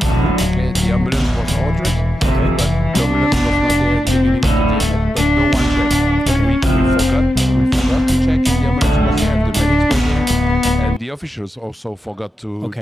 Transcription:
0.01 0.29 D1 medium
0.01 0.37 D2 medium
0.01 0.37 A2 medium
0.01 0.37 D3 medium
0.01 kick medium
0.01 closed hi-hat medium
0.06 0.74 F#3 medium
0.38 0.67 D1 medium
0.38 0.72 D2 medium
0.38 0.72 A2 medium
0.38 closed hi-hat medium
0.75 1.02 D1 medium
0.75 1.09 D2 medium
0.75 1.09 A2 medium
0.75 1.11 F#3 medium
0.75 closed hi-hat medium
1.12 1.39 D1 medium
1.12 1.45 D2 medium
1.12 1.45 A2 medium
1.12 2.20 E3 medium
1.12 kick medium
1.12 snare medium
1.12 closed hi-hat medium
1.47 1.75 D1 medium
1.47 1.81 D2 medium
1.47 1.81 A2 medium
1.47 closed hi-hat soft
1.84 2.12 E1 medium
1.84 2.18 D2 medium
1.84 2.18 A2 medium
1.84 closed hi-hat soft
2.21 2.49 F1 medium
2.21 2.56 F2 medium
2.21 2.57 C3 medium
2.21 3.00 E3 medium
2.21 kick medium
2.21 closed hi-hat medium
2.58 2.86 F1 medium
2.58 2.92 F2 medium
2.58 2.92 C3 medium
2.58 closed hi-hat soft
2.94 3.22 C2 medium
2.94 3.28 F2 medium
2.94 3.28 C3 medium
2.94 closed hi-hat medium
2.98 4.07 D4 loud
3.32 3.59 F1 medium
3.32 3.65 F2 soft
3.32 3.65 C3 medium
3.32 kick medium
3.32 snare medium
3.32 closed hi-hat medium
3.67 3.96 F1 medium
3.67 4.01 F2 medium
3.67 4.01 C3 medium
3.67 closed hi-hat medium
4.06 4.33 F1 medium
4.06 4.39 F2 medium
4.06 4.39 C3 medium
4.06 4.42 C4 medium
4.06 closed hi-hat soft
4.43 4.70 D1 medium
4.43 4.77 D2 medium
4.43 4.77 A2 medium
4.43 4.78 D3 medium
4.43 5.14 A3 medium
4.43 kick medium
4.43 closed hi-hat medium
4.80 5.07 D1 medium
4.80 5.13 A2 medium
4.80 closed hi-hat soft
5.16 5.44 D1 medium
5.16 5.49 D2 medium
5.16 5.50 A2 medium
5.16 6.30 D4 loud
5.16 closed hi-hat soft
5.52 5.79 D1 medium
5.52 5.86 D2 medium
5.52 5.87 A2 medium
5.52 kick medium
5.52 snare loud
5.52 closed hi-hat medium
5.90 6.17 D1 medium
5.90 6.23 D2 soft
5.90 6.23 A2 medium
5.90 closed hi-hat medium
6.26 6.52 D1 medium
6.26 6.59 D2 medium
6.26 6.59 A2 medium
6.26 6.67 C#4 medium
6.26 closed hi-hat soft
6.62 6.89 F1 medium
6.62 6.97 F2 medium
6.62 6.98 C3 medium
6.62 6.98 F3 medium
6.62 7.37 C4 medium
6.62 kick medium
6.62 closed hi-hat medium
6.99 7.26 F1 medium
6.99 7.32 F2 medium
6.99 7.32 C3 medium
6.99 closed hi-hat medium
7.35 7.62 C2 medium
7.35 7.69 F2 medium
7.35 7.69 C3 medium
7.35 8.49 C4 loud
7.35 closed hi-hat medium
7.72 7.99 F1 medium
7.72 8.06 F2 medium
7.72 8.06 C3 medium
7.72 kick medium
7.72 snare medium
7.72 closed hi-hat medium
8.08 8.36 F1 medium
8.08 8.42 F2 medium
8.08 8.42 C3 medium
8.08 closed hi-hat medium
8.45 8.73 E1 medium
8.45 8.79 F2 medium
8.45 8.79 C3 medium
8.45 8.86 B3 medium
8.45 closed hi-hat medium
8.81 9.09 D1 medium
8.81 9.16 D2 medium
8.81 9.17 A2 medium
8.81 9.17 D3 medium
8.81 9.20 A3 medium
8.81 kick loud
8.81 closed hi-hat medium
9.17 9.46 D1 medium
9.17 9.52 D2 medium
9.17 9.52 A2 medium
9.17 9.54 A3 medium
9.17 closed hi-hat soft
9.54 9.83 D1 medium
9.54 9.88 D2 medium
9.54 9.89 A2 medium
9.54 closed hi-hat medium
9.58 9.96 D4 medium
9.91 10.18 D1 medium
9.91 10.25 D2 medium
9.91 10.25 A2 medium
9.91 10.97 B3 medium
9.91 kick medium
9.91 snare medium
9.91 closed hi-hat medium
10.27 10.56 D1 medium
10.27 10.62 D2 medium
10.27 10.62 A2 medium
10.27 closed hi-hat medium
10.63 10.92 D1 medium
10.63 10.97 D2 medium
10.63 10.97 A2 medium
10.63 closed hi-hat medium

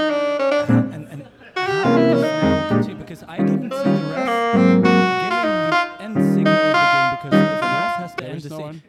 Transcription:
0.00 0.12 D#4 medium
0.10 0.39 D4 medium
0.39 0.49 C#4 medium
0.51 0.62 D4 medium
0.68 0.78 A#2 medium
0.68 0.78 G#3 medium
0.68 0.78 C4 medium
0.68 0.78 D4 medium
1.56 1.69 F#4 medium
1.67 1.85 G4 medium
1.84 2.21 C3 medium
1.84 2.21 E3 medium
1.84 2.22 A#3 medium
1.84 2.22 C#4 medium
1.84 1.98 F4 medium
1.96 2.15 E4 medium
2.14 2.25 C#4 medium
2.23 2.81 D#4 medium
2.42 2.51 F2 medium
2.42 2.51 D#3 medium
2.42 2.52 G#3 medium
2.42 2.51 C4 medium
2.70 2.80 A#2 medium
2.70 2.80 G#3 medium
2.70 2.80 D4 medium
2.70 2.80 G4 medium
3.38 3.54 D#3 soft
3.38 3.54 G3 medium
3.38 3.55 C#4 medium
3.38 3.55 F4 medium
3.71 4.18 C#4 medium
3.85 3.95 D#3 medium
3.85 3.95 G3 medium
3.85 3.95 C#4 medium
3.85 3.95 F4 medium
4.17 4.28 C4 medium
4.27 4.58 A#3 medium
4.53 4.81 G#2 medium
4.53 4.81 F#3 medium
4.53 4.81 A#3 medium
4.53 4.82 C4 medium
4.53 4.73 C4 medium
4.83 4.99 G#2 medium
4.83 4.99 F#3 medium
4.83 4.99 A#3 medium
4.83 4.99 C4 medium
4.83 5.27 F#4 medium
5.30 5.45 F4 medium
5.44 5.71 D#4 medium
5.71 5.81 F4 medium
6.15 6.53 D#3 medium
6.15 6.53 G3 medium
6.15 6.53 C#4 medium
6.15 6.54 F4 medium
6.45 6.72 D#4 loud
6.74 7.10 F4 loud
7.32 7.41 D#3 medium
7.32 7.41 G3 medium
7.32 7.41 C#4 medium
7.32 7.58 D#4 medium
7.32 7.41 F4 medium
7.62 7.97 F4 medium

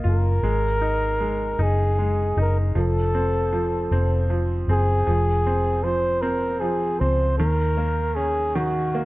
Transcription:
0.00 0.46 A#3 medium
0.00 0.04 F4 soft
0.00 0.42 F4 soft
0.05 0.41 F#1 medium
0.05 1.64 A#4 loud
0.43 1.55 G#1 medium
0.43 1.19 G#3 medium
0.82 1.57 D#4 soft
1.20 1.97 G#3 soft
1.59 2.32 F#1 medium
1.59 2.36 D#4 soft
1.63 2.38 G#4 medium
1.99 2.73 G#3 soft
2.37 2.73 F#1 medium
2.37 2.75 D#4 soft
2.41 2.57 A#4 medium
2.75 3.87 F1 medium
2.75 3.51 F3 medium
2.75 4.27 A4 medium
3.15 3.91 C4 soft
3.53 4.29 F3 soft
3.91 4.65 F1 medium
3.91 4.68 C4 soft
4.30 5.05 F3 soft
4.68 5.05 F#1 medium
4.68 5.06 C4 soft
4.68 5.85 G#4 medium
5.07 6.96 F1 medium
5.07 5.82 F3 medium
5.46 6.21 C4 soft
5.84 6.60 F3 soft
5.84 6.23 C5 medium
6.22 7.00 C4 soft
6.22 6.62 A#4 medium
6.60 7.36 F3 soft
6.60 7.01 G#4 medium
7.00 7.37 C#2 medium
7.00 7.38 C4 soft
7.00 7.37 C5 medium
7.38 9.05 D#2 medium
7.38 8.54 D#3 medium
7.38 8.17 A#4 medium
7.77 8.93 A#3 soft
8.15 9.05 C#4 soft
8.15 8.57 G#4 medium
8.55 9.05 D#3 medium
8.55 9.05 F#4 medium
8.95 9.05 A#3 soft

